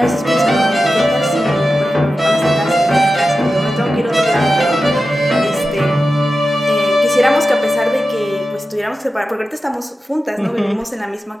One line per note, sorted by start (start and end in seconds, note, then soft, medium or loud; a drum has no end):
0.00 1.94 D3 medium
0.00 1.94 A3 medium
0.24 0.36 E3 medium
0.24 0.50 E5 medium
0.24 0.37 E5 medium
0.36 0.46 F3 medium
0.36 0.50 F5 medium
0.46 0.85 G3 medium
0.46 0.85 G5 medium
0.46 0.73 G5 loud
0.46 frame drum medium
0.73 0.88 F5 medium
0.73 frame drum medium
0.83 0.95 E3 medium
0.83 0.91 E5 medium
0.83 1.01 E5 medium
0.96 1.21 D3 medium
0.96 1.08 D5 medium
0.96 1.24 D5 medium
0.96 frame drum medium
1.19 1.33 F3 medium
1.19 1.32 F5 medium
1.19 1.37 F5 medium
1.32 1.43 E3 medium
1.32 1.44 E5 medium
1.36 1.47 E5 medium
1.44 1.81 D3 medium
1.44 1.79 D5 medium
1.44 frame drum medium
1.50 1.93 D5 medium
1.70 frame drum medium
1.81 1.93 D3 medium
1.81 1.86 D5 medium
1.94 5.78 D3 medium
1.94 5.78 A3 medium
1.94 frame drum medium
2.18 2.43 E3 medium
2.18 2.40 E5 medium
2.18 2.41 E5 medium
2.41 2.68 E3 medium
2.41 2.64 E5 medium
2.41 2.65 E5 medium
2.41 frame drum medium
2.65 2.91 F3 medium
2.65 2.76 F5 medium
2.65 2.90 F5 medium
2.65 frame drum medium
2.89 2.96 G3 loud
2.89 3.12 G5 medium
2.89 3.14 G5 loud
2.89 frame drum medium
2.97 3.02 G3 medium
3.03 3.12 G3 medium
3.13 3.26 F3 medium
3.13 3.15 G3 medium
3.13 3.20 F5 medium
3.13 3.30 F5 medium
3.26 3.38 D3 medium
3.26 3.38 D5 medium
3.26 3.40 D5 medium
3.38 3.83 D3 medium
3.38 3.83 D5 medium
3.38 3.85 D5 medium
3.38 frame drum medium
3.63 frame drum medium
3.86 frame drum medium
4.10 4.32 E3 medium
4.10 4.25 E5 medium
4.10 4.23 E5 loud
4.23 4.28 F5 medium
4.23 4.35 F5 medium
4.23 4.30 G5 medium
4.28 4.34 F5 medium
4.33 4.57 G3 medium
4.33 4.62 G5 medium
4.33 4.62 G5 loud
4.33 frame drum medium
4.57 4.70 F3 medium
4.57 4.74 F5 medium
4.57 4.71 F5 medium
4.57 frame drum medium
4.69 4.81 E3 medium
4.69 4.85 E5 medium
4.69 4.82 E5 medium
4.82 4.94 D3 medium
4.82 4.92 D5 medium
4.82 4.99 D5 medium
4.82 frame drum medium
4.93 5.05 C3 medium
4.93 5.05 C5 medium
4.97 5.32 C5 medium
5.06 5.29 D3 medium
5.06 5.33 D5 medium
5.30 5.74 E3 medium
5.30 5.54 E5 medium
5.30 5.55 E5 medium
5.30 frame drum medium
5.54 5.77 D5 medium
5.54 5.67 D5 medium
5.54 frame drum medium
5.78 8.50 D3 medium
5.78 9.15 D3 medium
5.78 8.49 A3 medium
5.78 8.45 D5 loud
5.78 8.45 D5 medium
5.78 frame drum medium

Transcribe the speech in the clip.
a veces pienso, ¿no? ¿Y qué tal si, por ejemplo, mi hermana se casa o yo me caso o yo me tengo que ir a otro lado, ¿no? Este, eh, quisiéramos que a pesar de que pues tuviéramos que separar, porque ahorita estamos juntas, ¿no? Vivimos en la misma